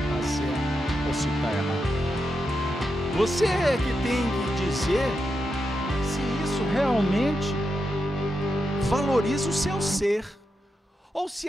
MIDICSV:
0, 0, Header, 1, 6, 480
1, 0, Start_track
1, 0, Tempo, 638298
1, 1373, Time_signature, 6, 3, 24, 8
1, 2340, Tempo, 668896
1, 3300, Tempo, 715990
1, 4260, Tempo, 745342
1, 7853, End_track
2, 0, Start_track
2, 0, Title_t, "Lead electric guitar"
2, 0, Program_c, 0, 29
2, 0, Note_on_c, 0, 65, 88
2, 173, Note_on_c, 0, 62, 89
2, 193, Note_off_c, 0, 65, 0
2, 398, Note_off_c, 0, 62, 0
2, 401, Note_on_c, 0, 60, 90
2, 631, Note_off_c, 0, 60, 0
2, 645, Note_on_c, 0, 62, 97
2, 1139, Note_on_c, 0, 69, 82
2, 1143, Note_off_c, 0, 62, 0
2, 1374, Note_on_c, 0, 67, 97
2, 1383, Note_off_c, 0, 69, 0
2, 1823, Note_off_c, 0, 67, 0
2, 2114, Note_on_c, 0, 67, 99
2, 2355, Note_off_c, 0, 67, 0
2, 2358, Note_on_c, 0, 65, 109
2, 2581, Note_off_c, 0, 65, 0
2, 2589, Note_on_c, 0, 65, 91
2, 2827, Note_off_c, 0, 65, 0
2, 2834, Note_on_c, 0, 67, 100
2, 3753, Note_off_c, 0, 67, 0
2, 4266, Note_on_c, 0, 67, 89
2, 6827, Note_off_c, 0, 67, 0
2, 7853, End_track
3, 0, Start_track
3, 0, Title_t, "Distorted electric guitar"
3, 0, Program_c, 1, 30
3, 0, Note_on_c, 1, 65, 93
3, 1119, Note_off_c, 1, 65, 0
3, 1128, Note_on_c, 1, 65, 94
3, 1356, Note_off_c, 1, 65, 0
3, 1384, Note_on_c, 1, 57, 101
3, 1390, Note_on_c, 1, 60, 89
3, 1396, Note_on_c, 1, 65, 108
3, 2565, Note_off_c, 1, 57, 0
3, 2568, Note_off_c, 1, 60, 0
3, 2571, Note_off_c, 1, 65, 0
3, 2584, Note_on_c, 1, 65, 93
3, 2595, Note_on_c, 1, 60, 82
3, 2597, Note_on_c, 1, 57, 72
3, 2803, Note_off_c, 1, 65, 0
3, 2808, Note_off_c, 1, 60, 0
3, 2809, Note_off_c, 1, 57, 0
3, 2830, Note_on_c, 1, 51, 100
3, 2845, Note_on_c, 1, 67, 104
3, 4005, Note_off_c, 1, 51, 0
3, 4012, Note_off_c, 1, 67, 0
3, 4021, Note_on_c, 1, 67, 85
3, 4038, Note_on_c, 1, 51, 77
3, 4040, Note_on_c, 1, 48, 67
3, 4248, Note_off_c, 1, 67, 0
3, 4257, Note_off_c, 1, 48, 0
3, 4257, Note_off_c, 1, 51, 0
3, 4284, Note_on_c, 1, 59, 103
3, 4286, Note_on_c, 1, 62, 108
3, 6870, Note_off_c, 1, 59, 0
3, 6872, Note_off_c, 1, 62, 0
3, 7853, End_track
4, 0, Start_track
4, 0, Title_t, "Distorted electric guitar"
4, 0, Program_c, 2, 30
4, 0, Note_on_c, 2, 50, 99
4, 0, Note_on_c, 2, 57, 96
4, 0, Note_on_c, 2, 62, 118
4, 165, Note_off_c, 2, 50, 0
4, 173, Note_off_c, 2, 57, 0
4, 173, Note_off_c, 2, 62, 0
4, 174, Note_on_c, 2, 50, 85
4, 176, Note_on_c, 2, 57, 91
4, 182, Note_on_c, 2, 62, 93
4, 393, Note_off_c, 2, 50, 0
4, 400, Note_off_c, 2, 62, 0
4, 402, Note_on_c, 2, 50, 92
4, 405, Note_off_c, 2, 57, 0
4, 408, Note_on_c, 2, 57, 91
4, 409, Note_on_c, 2, 62, 97
4, 640, Note_off_c, 2, 50, 0
4, 641, Note_off_c, 2, 57, 0
4, 644, Note_off_c, 2, 62, 0
4, 649, Note_on_c, 2, 50, 102
4, 650, Note_on_c, 2, 57, 95
4, 653, Note_on_c, 2, 62, 98
4, 884, Note_off_c, 2, 50, 0
4, 884, Note_off_c, 2, 57, 0
4, 892, Note_off_c, 2, 62, 0
4, 893, Note_on_c, 2, 50, 98
4, 893, Note_on_c, 2, 57, 94
4, 901, Note_on_c, 2, 62, 107
4, 1119, Note_off_c, 2, 50, 0
4, 1125, Note_off_c, 2, 57, 0
4, 1128, Note_off_c, 2, 62, 0
4, 1128, Note_on_c, 2, 50, 86
4, 1134, Note_on_c, 2, 57, 93
4, 1137, Note_on_c, 2, 62, 107
4, 1356, Note_off_c, 2, 50, 0
4, 1358, Note_off_c, 2, 57, 0
4, 1360, Note_off_c, 2, 62, 0
4, 1378, Note_on_c, 2, 41, 94
4, 1379, Note_on_c, 2, 48, 102
4, 1387, Note_on_c, 2, 53, 100
4, 1604, Note_off_c, 2, 41, 0
4, 1610, Note_off_c, 2, 53, 0
4, 1612, Note_off_c, 2, 48, 0
4, 1613, Note_on_c, 2, 41, 87
4, 1619, Note_on_c, 2, 53, 104
4, 1621, Note_on_c, 2, 48, 98
4, 1843, Note_off_c, 2, 48, 0
4, 1844, Note_off_c, 2, 41, 0
4, 1852, Note_on_c, 2, 48, 90
4, 1853, Note_on_c, 2, 41, 83
4, 1854, Note_off_c, 2, 53, 0
4, 1863, Note_on_c, 2, 53, 88
4, 2095, Note_off_c, 2, 41, 0
4, 2098, Note_off_c, 2, 48, 0
4, 2098, Note_off_c, 2, 53, 0
4, 2104, Note_on_c, 2, 41, 87
4, 2107, Note_on_c, 2, 48, 99
4, 2107, Note_on_c, 2, 53, 95
4, 2334, Note_off_c, 2, 48, 0
4, 2335, Note_off_c, 2, 41, 0
4, 2340, Note_off_c, 2, 53, 0
4, 2343, Note_on_c, 2, 41, 87
4, 2343, Note_on_c, 2, 48, 92
4, 2348, Note_on_c, 2, 53, 103
4, 2564, Note_off_c, 2, 41, 0
4, 2567, Note_off_c, 2, 48, 0
4, 2571, Note_off_c, 2, 53, 0
4, 2572, Note_on_c, 2, 41, 83
4, 2576, Note_on_c, 2, 48, 100
4, 2580, Note_on_c, 2, 53, 102
4, 2797, Note_off_c, 2, 41, 0
4, 2799, Note_off_c, 2, 48, 0
4, 2801, Note_off_c, 2, 53, 0
4, 2806, Note_on_c, 2, 48, 98
4, 2815, Note_on_c, 2, 55, 108
4, 2819, Note_on_c, 2, 60, 104
4, 3043, Note_off_c, 2, 48, 0
4, 3046, Note_off_c, 2, 55, 0
4, 3050, Note_off_c, 2, 60, 0
4, 3052, Note_on_c, 2, 48, 83
4, 3055, Note_on_c, 2, 55, 90
4, 3059, Note_on_c, 2, 60, 100
4, 3283, Note_off_c, 2, 48, 0
4, 3290, Note_off_c, 2, 55, 0
4, 3292, Note_on_c, 2, 48, 78
4, 3297, Note_off_c, 2, 60, 0
4, 3298, Note_on_c, 2, 55, 94
4, 3306, Note_on_c, 2, 60, 94
4, 3518, Note_off_c, 2, 48, 0
4, 3524, Note_off_c, 2, 55, 0
4, 3526, Note_on_c, 2, 48, 88
4, 3529, Note_off_c, 2, 60, 0
4, 3532, Note_on_c, 2, 55, 94
4, 3537, Note_on_c, 2, 60, 109
4, 3761, Note_off_c, 2, 48, 0
4, 3762, Note_off_c, 2, 60, 0
4, 3765, Note_off_c, 2, 55, 0
4, 3769, Note_on_c, 2, 48, 92
4, 3770, Note_on_c, 2, 60, 103
4, 3773, Note_on_c, 2, 55, 99
4, 4004, Note_off_c, 2, 48, 0
4, 4012, Note_off_c, 2, 55, 0
4, 4012, Note_on_c, 2, 48, 85
4, 4014, Note_off_c, 2, 60, 0
4, 4020, Note_on_c, 2, 55, 106
4, 4022, Note_on_c, 2, 60, 97
4, 4244, Note_off_c, 2, 48, 0
4, 4248, Note_off_c, 2, 55, 0
4, 4249, Note_off_c, 2, 60, 0
4, 4258, Note_on_c, 2, 43, 100
4, 4270, Note_on_c, 2, 50, 107
4, 4282, Note_on_c, 2, 55, 106
4, 6844, Note_off_c, 2, 43, 0
4, 6857, Note_off_c, 2, 50, 0
4, 6869, Note_off_c, 2, 55, 0
4, 7853, End_track
5, 0, Start_track
5, 0, Title_t, "Fingered electric bass"
5, 0, Program_c, 3, 33
5, 0, Note_on_c, 3, 38, 99
5, 119, Note_off_c, 3, 38, 0
5, 178, Note_on_c, 3, 38, 89
5, 356, Note_off_c, 3, 38, 0
5, 419, Note_on_c, 3, 38, 92
5, 596, Note_off_c, 3, 38, 0
5, 660, Note_on_c, 3, 38, 85
5, 837, Note_off_c, 3, 38, 0
5, 907, Note_on_c, 3, 38, 96
5, 1081, Note_off_c, 3, 38, 0
5, 1141, Note_on_c, 3, 43, 86
5, 1316, Note_off_c, 3, 43, 0
5, 1384, Note_on_c, 3, 29, 91
5, 1558, Note_off_c, 3, 29, 0
5, 1614, Note_on_c, 3, 29, 91
5, 1792, Note_off_c, 3, 29, 0
5, 1851, Note_on_c, 3, 38, 89
5, 2032, Note_off_c, 3, 38, 0
5, 2113, Note_on_c, 3, 29, 80
5, 2288, Note_off_c, 3, 29, 0
5, 2348, Note_on_c, 3, 29, 92
5, 2520, Note_off_c, 3, 29, 0
5, 2570, Note_on_c, 3, 38, 89
5, 2749, Note_off_c, 3, 38, 0
5, 2826, Note_on_c, 3, 36, 96
5, 3000, Note_off_c, 3, 36, 0
5, 3063, Note_on_c, 3, 36, 85
5, 3242, Note_off_c, 3, 36, 0
5, 3305, Note_on_c, 3, 36, 87
5, 3476, Note_off_c, 3, 36, 0
5, 3546, Note_on_c, 3, 36, 93
5, 3718, Note_off_c, 3, 36, 0
5, 3782, Note_on_c, 3, 36, 83
5, 3957, Note_off_c, 3, 36, 0
5, 4021, Note_on_c, 3, 36, 80
5, 4201, Note_off_c, 3, 36, 0
5, 4272, Note_on_c, 3, 31, 93
5, 6833, Note_off_c, 3, 31, 0
5, 7853, End_track
6, 0, Start_track
6, 0, Title_t, "Drums"
6, 184, Note_on_c, 9, 51, 83
6, 259, Note_off_c, 9, 51, 0
6, 417, Note_on_c, 9, 51, 88
6, 492, Note_off_c, 9, 51, 0
6, 661, Note_on_c, 9, 36, 93
6, 666, Note_on_c, 9, 51, 96
6, 672, Note_on_c, 9, 38, 120
6, 736, Note_off_c, 9, 36, 0
6, 741, Note_off_c, 9, 51, 0
6, 747, Note_off_c, 9, 38, 0
6, 913, Note_on_c, 9, 51, 86
6, 988, Note_off_c, 9, 51, 0
6, 1152, Note_on_c, 9, 51, 78
6, 1227, Note_off_c, 9, 51, 0
6, 1385, Note_on_c, 9, 36, 113
6, 1392, Note_on_c, 9, 49, 107
6, 1460, Note_off_c, 9, 36, 0
6, 1467, Note_off_c, 9, 49, 0
6, 1633, Note_on_c, 9, 51, 75
6, 1708, Note_off_c, 9, 51, 0
6, 1873, Note_on_c, 9, 51, 82
6, 1949, Note_off_c, 9, 51, 0
6, 2110, Note_on_c, 9, 36, 83
6, 2113, Note_on_c, 9, 51, 108
6, 2119, Note_on_c, 9, 38, 121
6, 2185, Note_off_c, 9, 36, 0
6, 2188, Note_off_c, 9, 51, 0
6, 2194, Note_off_c, 9, 38, 0
6, 2353, Note_on_c, 9, 51, 88
6, 2425, Note_off_c, 9, 51, 0
6, 2587, Note_on_c, 9, 51, 83
6, 2659, Note_off_c, 9, 51, 0
6, 2827, Note_on_c, 9, 36, 110
6, 2828, Note_on_c, 9, 51, 122
6, 2898, Note_off_c, 9, 36, 0
6, 2899, Note_off_c, 9, 51, 0
6, 3066, Note_on_c, 9, 51, 86
6, 3138, Note_off_c, 9, 51, 0
6, 3317, Note_on_c, 9, 51, 97
6, 3384, Note_off_c, 9, 51, 0
6, 3546, Note_on_c, 9, 51, 110
6, 3547, Note_on_c, 9, 36, 80
6, 3551, Note_on_c, 9, 38, 107
6, 3613, Note_off_c, 9, 51, 0
6, 3614, Note_off_c, 9, 36, 0
6, 3618, Note_off_c, 9, 38, 0
6, 3790, Note_on_c, 9, 51, 89
6, 3857, Note_off_c, 9, 51, 0
6, 4029, Note_on_c, 9, 51, 85
6, 4097, Note_off_c, 9, 51, 0
6, 4272, Note_on_c, 9, 36, 113
6, 4274, Note_on_c, 9, 57, 89
6, 4336, Note_off_c, 9, 36, 0
6, 4338, Note_off_c, 9, 57, 0
6, 7853, End_track
0, 0, End_of_file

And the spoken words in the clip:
está certo ou se está errado. Você é que tem que dizer se isso realmente valoriza o seu ser, ou se